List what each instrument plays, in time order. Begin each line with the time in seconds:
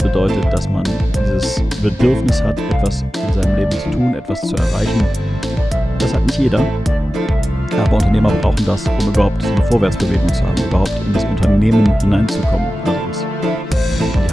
0.00 fingered electric bass A1, soft synth lead C5, kick, closed hi-hat
0.28 tonewheel organ A3 C4 E4, steel-string acoustic guitar A3 C4 E4 A4
0.43 fingered electric bass G1, soft synth lead E5, kick
0.57 closed hi-hat
0.85 fingered electric bass A1, tonewheel organ A3 C4 E4, steel-string acoustic guitar A3 C4 E4 A4, soft synth lead D5, cross-stick, snare
1.00 kick
1.14 fingered electric bass B1, soft synth lead C5, kick, closed hi-hat
1.42 steel-string acoustic guitar A3 C4 E4 A4, tonewheel organ C4 E4, snare
1.56 fingered electric bass A1, tonewheel organ A3 C4 E4, kick
1.71 cross-stick, snare, closed hi-hat
1.99 fingered electric bass A1, steel-string acoustic guitar A3 C4 E4 A4, tonewheel organ C4 E4
2.14 tonewheel organ A3 C4 E4
2.29 fingered electric bass D2, soft synth lead D5, kick, closed hi-hat
2.57 tonewheel organ F3 D4 E4, steel-string acoustic guitar F3 A3 E4 A4
2.71 fingered electric bass C2, soft synth lead F5, kick
2.86 closed hi-hat
3.14 tonewheel organ F3 D4 E4, steel-string acoustic guitar F3 A3 E4 A4, soft synth lead E5, cross-stick, snare
3.29 kick
3.42 fingered electric bass D2, soft synth lead D5, kick, closed hi-hat
3.71 steel-string acoustic guitar F3 A3 E4 A4, tonewheel organ D4 E4, snare
3.85 fingered electric bass D2, tonewheel organ F3 D4 E4
4.00 soft synth lead F5
4.28 tonewheel organ D4 E4, soft synth lead E5
4.43 tonewheel organ F3 D4 E4
4.57 fingered electric bass A1, analog synth pad E3 A3 C4 E4 A4, soft synth lead C5, kick, closed hi-hat, crash
4.85 steel-string acoustic guitar A3 C4 E4 A4, tonewheel organ A3 C4 E4
5.00 fingered electric bass G1, soft synth lead D5, kick
5.15 closed hi-hat
5.42 fingered electric bass A1, steel-string acoustic guitar A3 C4 E4 A4, tonewheel organ A3 C4 E4, soft synth lead C5, cross-stick, snare
5.57 soft synth lead D5, kick
5.71 fingered electric bass B1, soft synth lead E5, kick, closed hi-hat
6.00 steel-string acoustic guitar A3 C4 E4 A4, tonewheel organ A3 C4 E4, soft synth lead C5, snare
6.14 fingered electric bass A1, kick
6.28 soft synth lead D5, cross-stick, snare, closed hi-hat
6.57 fingered electric bass A1, tonewheel organ A3 C4 E4, steel-string acoustic guitar A3 C4 E4 A4, soft synth lead E5
6.86 fingered electric bass D2, analog synth pad D3 F3 F4, soft synth lead D5, kick, closed hi-hat
7.14 tonewheel organ F3 D4 E4, steel-string acoustic guitar F3 A3 E4 A4
7.29 fingered electric bass C2, soft synth lead E5, kick
7.43 closed hi-hat
7.71 steel-string acoustic guitar F3 A3 E4 A4, tonewheel organ F3 D4 F4, soft synth lead D5
7.86 soft synth lead E5, kick
8.00 fingered electric bass D2, soft synth lead F5, kick, closed hi-hat
8.28 steel-string acoustic guitar F3 A3 E4 A4, tonewheel organ F3 D4 E4, soft synth lead D5
8.43 fingered electric bass D2, kick
8.57 cross-stick, snare, closed hi-hat
8.85 steel-string acoustic guitar F3 A3 E4 A4, tonewheel organ F3 D4 E4, soft synth lead E5, kick
9.00 snare
9.14 fingered electric bass A1, analog synth pad E3 C4 A4, soft synth lead C5, kick, closed hi-hat
9.42 steel-string acoustic guitar A3 C4 E4 A4, tonewheel organ A3 C4 E4
9.57 fingered electric bass G1, soft synth lead D5, kick
9.72 closed hi-hat
10.00 fingered electric bass A1, steel-string acoustic guitar A3 C4 E4 A4, tonewheel organ A3 C4 E4, soft synth lead C5, cross-stick, snare
10.14 soft synth lead D5, kick
10.29 fingered electric bass B1, soft synth lead E5, kick, closed hi-hat
10.57 steel-string acoustic guitar A3 C4 E4 A4, tonewheel organ A3 C4 E4, soft synth lead C5, snare
10.71 fingered electric bass A1, kick
10.86 soft synth lead D5, cross-stick, snare, closed hi-hat
11.14 fingered electric bass A1, steel-string acoustic guitar A3 C4 E4 A4, tonewheel organ A3 C4 E4, soft synth lead E5
11.43 fingered electric bass D2, analog synth pad D3 F3 F4, soft synth lead D5, kick, closed hi-hat, swell
11.71 steel-string acoustic guitar F3 A3 E4 A4, tonewheel organ F3 D4 E4
11.86 fingered electric bass C2, soft synth lead E5, kick
12.00 closed hi-hat
12.28 steel-string acoustic guitar F3 A3 E4 A4, tonewheel organ F3 D4 E4, soft synth lead D5, cross-stick, snare
12.43 soft synth lead E5, kick
12.57 soft synth lead F5
12.85 steel-string acoustic guitar F3 A3 E4 A4, tonewheel organ F3 D4 E4, soft synth lead D5
13.42 steel-string acoustic guitar F3 A3 E4 A4, tonewheel organ F3 D4 E4, soft synth lead E5
13.71 fingered electric bass A1, analog synth pad E3 A3 C4 E4 A4, soft synth lead C5, kick, closed hi-hat, crash, impact
13.99 tonewheel organ E3 A3 C4 E4, steel-string acoustic guitar A3 C4 E4 A4
14.14 fingered electric bass G1, soft synth lead D5, kick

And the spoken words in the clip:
bedeutet, dass man dieses Bedürfnis hat, etwas in seinem Leben zu tun, etwas zu erreichen. Das hat nicht jeder. Aber Unternehmer brauchen das, um überhaupt so eine Vorwärtsbewegung zu haben, überhaupt in das Unternehmen hineinzukommen, also ins, in, das, in die